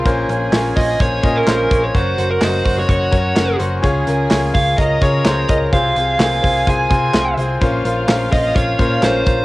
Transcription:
<<
  \new Staff \with { instrumentName = "Violin section" } { \time 4/4 \key bes \minor \tempo 4 = 127 <aes' aes''>1 | <ges' ges''>1 | <aes' aes''>2 <bes' bes''>2 | <aes' aes''>1 |
<f' f''>1 | }
  \new Staff \with { instrumentName = "Lead electric guitar" } { \time 4/4 \key bes \minor r4. ees''8 des''8. bes'4 des''16 | c''8. bes'16 c''8. des''16 des''4. r8 | r4. f''8 ees''8 des''4 ees''8 | f''4 f''4 aes''4. r8 |
r4. ees''8 des''4 c''4 | }
  \new Staff \with { instrumentName = "Grand piano" } { \time 4/4 \key bes \minor <des' f' bes' c''>8 <des' f' bes' c''>8 <des' f' bes' des''>8 <des' f' bes' c''>8 <des' f' bes' c''>8 <des' f' bes' ees''>8 <des' f' bes' c''>8 <des' f' bes' des''>8 | <des' ges' bes' des''>8 <des' ges' bes' c''>8 <des' ges' bes' ees''>8 <des' ges' bes' c''>8 <des' ges' bes' des''>8 <des' ges' bes' des''>8 <des' ges' bes' des''>8 <des' ges' bes' c''>8 | <des' f' aes' des''>8 <des' f' aes' bes'>8 <des' f' aes' des''>8 <des' f' aes' des''>8 <des' f' aes' ees''>8 <des' f' aes' des''>8 <des' f' aes' c''>8 <des' f' aes' bes'>8 | <c' f' aes' c''>8 <c' f' aes' c''>8 <c' f' aes' bes'>8 <c' f' aes' c''>8 <c' f' aes' c''>8 <c' f' aes' c''>8 <c' f' aes' c''>8 <c' f' aes' c''>8 |
<des' f' bes' c''>8 <des' f' bes' c''>8 <des' f' bes' c''>8 <des' f' bes' c''>8 <des' f' bes' c''>8 <des' f' bes' c''>8 <des' f' bes' c''>8 <des' f' bes' c''>8 | }
  \new Staff \with { instrumentName = "Grand piano" } { \clef bass \time 4/4 \key bes \minor bes,4. r2 r8 | r1 | des4. r2 r8 | c4. r2 r8 |
bes,4. r2 r8 | }
  \new Staff \with { instrumentName = "Picked electric bass" } { \clef bass \time 4/4 \key bes \minor bes,,8 bes,,8 bes,,8 bes,,8 bes,,8 bes,8 bes,,8 bes,,8 | ges,,8 ges,,8 ges,,8 ges,,8 ges,,8 ges,8 ges,,8 ges,,8 | des,8 des,8 des,8 des,8 des,8 des8 des,8 des,8 | c,8 c,8 c,8 c,8 c,8 c8 c,8 c,8 |
bes,,8 bes,,8 bes,,8 bes,,8 bes,,8 bes,8 bes,,8 bes,,8 | }
  \new DrumStaff \with { instrumentName = "Drums" } \drummode { \time 4/4 <hho hhp bd>8 <hho hhp>8 <hc hho hhp sn>8 <hho hhp bd sn>8 <hho hhp bd>8 <hho hhp bd>8 <hc hho hhp sn>8 <hho hhp bd>8 | <hho hhp bd>8 <hho hhp>8 <hc hho hhp sn>8 <hho hhp bd>8 <hho hhp bd>8 <hho hhp bd>8 <hc hho hhp sn>8 <hho hhp>8 | <hho hhp bd>8 <hho hhp>8 <hc hho hhp sn>8 <hho hhp bd>8 <hho hhp bd>8 <hho hhp bd>8 <hc hho hhp sn>8 <hho hhp bd>8 | <hho hhp bd>8 <hho hhp>8 <hc hho hhp sn>8 <hho hhp bd>8 <hho hhp bd>8 <hho hhp bd>8 <hc hho hhp sn>8 <hho hhp>8 |
<hho hhp bd>8 <hho hhp>8 <hc hho hhp sn>8 <hho hhp bd sn>8 <hho hhp bd>8 <hho hhp bd>8 <hc hho hhp sn>8 <hho hhp bd>8 | }
>>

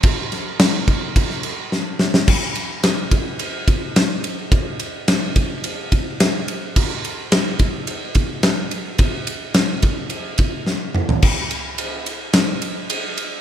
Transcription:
\new DrumStaff \with { instrumentName = "Drums" } \drummode { \time 4/4 \tempo 4 = 107 <cymc bd>8 <cymc sn>8 <cymc sn>8 <cymc bd>8 <cymc bd>16 sn16 cymc8 sn8 sn16 sn16 | <cymc bd>8 cymr8 <cymr sn>8 <bd cymr>8 cymr8 <bd cymr>8 <cymr sn>8 cymr8 | <bd cymr>8 cymr8 <cymr sn>8 <bd cymr>8 cymr8 <bd cymr>8 <cymr sn>8 cymr8 | <cymc bd>8 cymr8 <cymr sn>8 <bd cymr>8 cymr8 <bd cymr>8 <cymr sn>8 cymr8 |
<bd cymr>8 cymr8 <cymr sn>8 <bd cymr>8 cymr8 <bd cymr>8 sn8 toml16 tomfh16 | <cymc bd>8 cymr8 cymr8 cymr8 <cymr sn>8 cymr8 cymr8 cymr8 | }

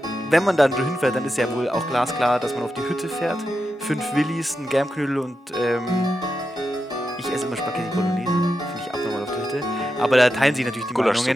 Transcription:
<<
  \new Staff \with { instrumentName = "Harpsichord" } { \time 4/4 \key fis \minor \tempo 4 = 88 << { gis''8 fis''8 d''8 cis''8 b'8 cis''8 d''16 e''16 fis''8 | eis''2.~ eis''8 r8 | fis''8 e''16 d''16 cis''16 e''16 fis''16 e''16 d''16 gis''16 fis''16 e''16 d''8 b'8 | cis''16 d''16 eis''16 fis''16 gis''16 fis''16 eis''16 gis''16 fis''4 e''8 d''16 cis''16 | } \\ { cis'4 fis'4 e'8 d'16 cis'16 b4 | cis'8 b16 a16 gis8 a16 b16 cis'8 d'16 cis'4~ cis'16 | fis'4 e'4 d'8 cis'8 b4 | cis'4 eis'8 gis'8 fis'2 | } >> }
  \new Staff \with { instrumentName = "Harpsichord" } { \clef bass \time 4/4 \key fis \minor a,4 b,8 a,8 b,8 e8 d8 cis8 | cis2.~ cis8 r8 | r8 fis8 d8 cis8 b,8 cis8 d16 e16 fis8 | eis8 d8 cis8 b,8 a,16 d16 cis8 a,4 | }
>>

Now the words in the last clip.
wenn man dann so hinfährt, dann ist ja wohl auch glasklar, dass man auf die Hütte fährt. Fünf Willis, ein Germknödel und ähm, ich esse immer Spaghetti Bolognese. Finde ich abnormal auf der Hütte. Aber da teilen sich natürlich die Gulaschsuppe.